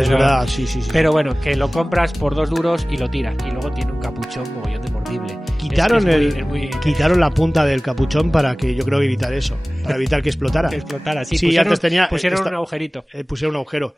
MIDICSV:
0, 0, Header, 1, 4, 480
1, 0, Start_track
1, 0, Key_signature, 5, "minor"
1, 0, Tempo, 833333
1, 35, Time_signature, 4, 2, 24, 8
1, 6572, End_track
2, 0, Start_track
2, 0, Title_t, "Synth keys"
2, 0, Program_c, 0, 88
2, 0, Control_c, 0, 64, 127
2, 38, Note_on_c, 0, 68, 101
2, 40, Note_on_c, 0, 54, 58
2, 43, Control_c, 0, 64, 0
2, 45, Note_on_c, 0, 58, 52
2, 48, Note_on_c, 0, 59, 64
2, 50, Note_off_c, 0, 59, 0
2, 50, Note_on_c, 0, 59, 77
2, 154, Control_c, 0, 64, 127
2, 500, Note_off_c, 0, 59, 0
2, 507, Note_off_c, 0, 68, 0
2, 514, Note_on_c, 0, 68, 90
2, 528, Note_on_c, 0, 59, 73
2, 992, Note_off_c, 0, 54, 0
2, 996, Note_off_c, 0, 58, 0
2, 997, Note_off_c, 0, 59, 0
2, 999, Note_on_c, 0, 54, 46
2, 1003, Note_on_c, 0, 58, 45
2, 1004, Note_on_c, 0, 59, 54
2, 1214, Note_off_c, 0, 54, 0
2, 1216, Note_off_c, 0, 58, 0
2, 1217, Note_off_c, 0, 59, 0
2, 1452, Note_off_c, 0, 68, 0
2, 1472, Note_on_c, 0, 70, 95
2, 1484, Note_on_c, 0, 63, 74
2, 1723, Control_c, 0, 64, 0
2, 1838, Control_c, 0, 64, 127
2, 1937, Note_off_c, 0, 63, 0
2, 1953, Note_on_c, 0, 66, 100
2, 1956, Note_on_c, 0, 51, 57
2, 1958, Note_on_c, 0, 58, 51
2, 1962, Note_on_c, 0, 61, 60
2, 1963, Note_off_c, 0, 58, 0
2, 1963, Note_on_c, 0, 58, 78
2, 1968, Note_off_c, 0, 70, 0
2, 2416, Note_off_c, 0, 58, 0
2, 2424, Note_off_c, 0, 66, 0
2, 2431, Note_on_c, 0, 66, 96
2, 2443, Note_on_c, 0, 58, 72
2, 2890, Note_off_c, 0, 66, 0
2, 2896, Note_off_c, 0, 58, 0
2, 2911, Note_on_c, 0, 63, 89
2, 2922, Note_on_c, 0, 54, 71
2, 3373, Note_off_c, 0, 51, 0
2, 3376, Note_off_c, 0, 54, 0
2, 3376, Note_off_c, 0, 61, 0
2, 3392, Note_on_c, 0, 67, 93
2, 3396, Note_on_c, 0, 55, 53
2, 3398, Note_on_c, 0, 57, 53
2, 3400, Note_on_c, 0, 62, 60
2, 3402, Note_on_c, 0, 60, 73
2, 3403, Control_c, 0, 64, 0
2, 3407, Note_off_c, 0, 63, 0
2, 3515, Control_c, 0, 64, 127
2, 3851, Note_off_c, 0, 67, 0
2, 3853, Note_off_c, 0, 55, 0
2, 3854, Note_off_c, 0, 57, 0
2, 3855, Note_off_c, 0, 62, 0
2, 3856, Note_off_c, 0, 60, 0
2, 3871, Note_on_c, 0, 71, 99
2, 3882, Control_c, 0, 64, 0
2, 3883, Note_on_c, 0, 64, 76
2, 3976, Control_c, 0, 64, 127
2, 4596, Note_on_c, 0, 54, 54
2, 4601, Note_on_c, 0, 56, 53
2, 4604, Note_on_c, 0, 61, 61
2, 4810, Note_off_c, 0, 71, 0
2, 4816, Note_off_c, 0, 64, 0
2, 5773, Note_off_c, 0, 54, 0
2, 5775, Note_off_c, 0, 56, 0
2, 5776, Note_off_c, 0, 61, 0
2, 5803, Control_c, 0, 64, 0
2, 5898, Control_c, 0, 64, 127
2, 6039, Note_on_c, 0, 52, 55
2, 6042, Note_on_c, 0, 55, 53
2, 6047, Note_on_c, 0, 61, 59
2, 6572, Note_off_c, 0, 52, 0
2, 6572, Note_off_c, 0, 55, 0
2, 6572, Note_off_c, 0, 61, 0
2, 6572, End_track
3, 0, Start_track
3, 0, Title_t, "Analog synth bass"
3, 0, Program_c, 1, 38
3, 39, Note_on_c, 1, 32, 104
3, 250, Note_off_c, 1, 32, 0
3, 278, Note_on_c, 1, 32, 96
3, 604, Note_off_c, 1, 32, 0
3, 757, Note_on_c, 1, 39, 91
3, 871, Note_off_c, 1, 39, 0
3, 887, Note_on_c, 1, 44, 96
3, 984, Note_off_c, 1, 44, 0
3, 1240, Note_on_c, 1, 32, 91
3, 1450, Note_off_c, 1, 32, 0
3, 1607, Note_on_c, 1, 34, 86
3, 1704, Note_off_c, 1, 34, 0
3, 1718, Note_on_c, 1, 35, 99
3, 2354, Note_off_c, 1, 35, 0
3, 2806, Note_on_c, 1, 34, 92
3, 2903, Note_off_c, 1, 34, 0
3, 3159, Note_on_c, 1, 30, 93
3, 3370, Note_off_c, 1, 30, 0
3, 3397, Note_on_c, 1, 29, 100
3, 3821, Note_off_c, 1, 29, 0
3, 3877, Note_on_c, 1, 28, 100
3, 4089, Note_off_c, 1, 28, 0
3, 4117, Note_on_c, 1, 28, 94
3, 4443, Note_off_c, 1, 28, 0
3, 4595, Note_on_c, 1, 28, 85
3, 4710, Note_off_c, 1, 28, 0
3, 4726, Note_on_c, 1, 40, 96
3, 4823, Note_off_c, 1, 40, 0
3, 5078, Note_on_c, 1, 44, 82
3, 5319, Note_on_c, 1, 32, 88
3, 5327, Note_off_c, 1, 44, 0
3, 5530, Note_off_c, 1, 32, 0
3, 5560, Note_on_c, 1, 40, 95
3, 5673, Note_off_c, 1, 40, 0
3, 5798, Note_on_c, 1, 39, 97
3, 6221, Note_off_c, 1, 39, 0
3, 6517, Note_on_c, 1, 35, 46
3, 6568, Note_off_c, 1, 35, 0
3, 6572, End_track
4, 0, Start_track
4, 0, Title_t, "Drums"
4, 34, Note_on_c, 9, 42, 77
4, 92, Note_off_c, 9, 42, 0
4, 164, Note_on_c, 9, 42, 48
4, 222, Note_off_c, 9, 42, 0
4, 275, Note_on_c, 9, 42, 65
4, 276, Note_on_c, 9, 36, 80
4, 333, Note_off_c, 9, 42, 0
4, 334, Note_off_c, 9, 36, 0
4, 407, Note_on_c, 9, 42, 49
4, 464, Note_off_c, 9, 42, 0
4, 515, Note_on_c, 9, 42, 61
4, 520, Note_on_c, 9, 26, 105
4, 572, Note_off_c, 9, 42, 0
4, 578, Note_off_c, 9, 26, 0
4, 643, Note_on_c, 9, 42, 49
4, 701, Note_off_c, 9, 42, 0
4, 756, Note_on_c, 9, 36, 92
4, 814, Note_off_c, 9, 36, 0
4, 883, Note_on_c, 9, 42, 44
4, 885, Note_on_c, 9, 36, 96
4, 941, Note_off_c, 9, 42, 0
4, 943, Note_off_c, 9, 36, 0
4, 996, Note_on_c, 9, 42, 63
4, 1053, Note_off_c, 9, 42, 0
4, 1124, Note_on_c, 9, 36, 79
4, 1126, Note_on_c, 9, 42, 44
4, 1182, Note_off_c, 9, 36, 0
4, 1184, Note_off_c, 9, 42, 0
4, 1236, Note_on_c, 9, 42, 66
4, 1293, Note_off_c, 9, 42, 0
4, 1474, Note_on_c, 9, 42, 75
4, 1481, Note_on_c, 9, 26, 96
4, 1532, Note_off_c, 9, 42, 0
4, 1539, Note_off_c, 9, 26, 0
4, 1604, Note_on_c, 9, 42, 45
4, 1605, Note_on_c, 9, 36, 85
4, 1662, Note_off_c, 9, 42, 0
4, 1663, Note_off_c, 9, 36, 0
4, 1716, Note_on_c, 9, 42, 54
4, 1774, Note_off_c, 9, 42, 0
4, 1956, Note_on_c, 9, 36, 117
4, 1956, Note_on_c, 9, 42, 76
4, 2013, Note_off_c, 9, 42, 0
4, 2014, Note_off_c, 9, 36, 0
4, 2084, Note_on_c, 9, 42, 52
4, 2141, Note_off_c, 9, 42, 0
4, 2196, Note_on_c, 9, 36, 80
4, 2196, Note_on_c, 9, 42, 63
4, 2254, Note_off_c, 9, 36, 0
4, 2254, Note_off_c, 9, 42, 0
4, 2326, Note_on_c, 9, 42, 48
4, 2384, Note_off_c, 9, 42, 0
4, 2435, Note_on_c, 9, 42, 58
4, 2441, Note_on_c, 9, 26, 103
4, 2493, Note_off_c, 9, 42, 0
4, 2498, Note_off_c, 9, 26, 0
4, 2565, Note_on_c, 9, 42, 47
4, 2623, Note_off_c, 9, 42, 0
4, 2676, Note_on_c, 9, 36, 88
4, 2733, Note_off_c, 9, 36, 0
4, 2804, Note_on_c, 9, 42, 43
4, 2805, Note_on_c, 9, 36, 96
4, 2862, Note_off_c, 9, 36, 0
4, 2862, Note_off_c, 9, 42, 0
4, 2915, Note_on_c, 9, 42, 60
4, 2973, Note_off_c, 9, 42, 0
4, 3045, Note_on_c, 9, 42, 45
4, 3102, Note_off_c, 9, 42, 0
4, 3153, Note_on_c, 9, 42, 68
4, 3158, Note_on_c, 9, 36, 86
4, 3210, Note_off_c, 9, 42, 0
4, 3215, Note_off_c, 9, 36, 0
4, 3284, Note_on_c, 9, 36, 99
4, 3342, Note_off_c, 9, 36, 0
4, 3392, Note_on_c, 9, 42, 77
4, 3399, Note_on_c, 9, 26, 98
4, 3449, Note_off_c, 9, 42, 0
4, 3456, Note_off_c, 9, 26, 0
4, 3522, Note_on_c, 9, 42, 45
4, 3579, Note_off_c, 9, 42, 0
4, 3634, Note_on_c, 9, 42, 55
4, 3691, Note_off_c, 9, 42, 0
4, 3873, Note_on_c, 9, 42, 77
4, 3930, Note_off_c, 9, 42, 0
4, 4003, Note_on_c, 9, 42, 46
4, 4060, Note_off_c, 9, 42, 0
4, 4114, Note_on_c, 9, 42, 62
4, 4115, Note_on_c, 9, 36, 89
4, 4171, Note_off_c, 9, 42, 0
4, 4172, Note_off_c, 9, 36, 0
4, 4246, Note_on_c, 9, 42, 49
4, 4303, Note_off_c, 9, 42, 0
4, 4355, Note_on_c, 9, 42, 59
4, 4361, Note_on_c, 9, 26, 102
4, 4413, Note_off_c, 9, 42, 0
4, 4418, Note_off_c, 9, 26, 0
4, 4483, Note_on_c, 9, 42, 50
4, 4541, Note_off_c, 9, 42, 0
4, 4595, Note_on_c, 9, 36, 90
4, 4652, Note_off_c, 9, 36, 0
4, 4722, Note_on_c, 9, 42, 45
4, 4724, Note_on_c, 9, 36, 94
4, 4779, Note_off_c, 9, 42, 0
4, 4782, Note_off_c, 9, 36, 0
4, 4835, Note_on_c, 9, 42, 62
4, 4892, Note_off_c, 9, 42, 0
4, 4963, Note_on_c, 9, 36, 79
4, 4965, Note_on_c, 9, 42, 43
4, 5021, Note_off_c, 9, 36, 0
4, 5022, Note_off_c, 9, 42, 0
4, 5075, Note_on_c, 9, 42, 65
4, 5133, Note_off_c, 9, 42, 0
4, 5315, Note_on_c, 9, 42, 76
4, 5322, Note_on_c, 9, 26, 99
4, 5373, Note_off_c, 9, 42, 0
4, 5380, Note_off_c, 9, 26, 0
4, 5445, Note_on_c, 9, 36, 81
4, 5445, Note_on_c, 9, 42, 49
4, 5503, Note_off_c, 9, 36, 0
4, 5503, Note_off_c, 9, 42, 0
4, 5557, Note_on_c, 9, 42, 57
4, 5614, Note_off_c, 9, 42, 0
4, 5797, Note_on_c, 9, 36, 111
4, 5797, Note_on_c, 9, 42, 76
4, 5854, Note_off_c, 9, 36, 0
4, 5855, Note_off_c, 9, 42, 0
4, 5927, Note_on_c, 9, 42, 51
4, 5985, Note_off_c, 9, 42, 0
4, 6037, Note_on_c, 9, 36, 84
4, 6037, Note_on_c, 9, 42, 66
4, 6094, Note_off_c, 9, 36, 0
4, 6094, Note_off_c, 9, 42, 0
4, 6167, Note_on_c, 9, 42, 50
4, 6225, Note_off_c, 9, 42, 0
4, 6276, Note_on_c, 9, 42, 63
4, 6282, Note_on_c, 9, 26, 100
4, 6334, Note_off_c, 9, 42, 0
4, 6339, Note_off_c, 9, 26, 0
4, 6405, Note_on_c, 9, 42, 47
4, 6463, Note_off_c, 9, 42, 0
4, 6516, Note_on_c, 9, 36, 92
4, 6572, Note_off_c, 9, 36, 0
4, 6572, End_track
0, 0, End_of_file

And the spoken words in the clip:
es pero- verdad, sí, sí, sí. Pero bueno, que lo compras por dos duros y lo tiras. Y luego tiene un capuchón mogollón de mordible. quitaron, Es- es muy- el, muy- quitaron la punta del capuchón para que yo creo que evitar eso. Para evitar que explotara. que explotara. Sí, Sí, pusieron, antes tenía- pusieron esta- un agujerito Eh, pusieron un agujero.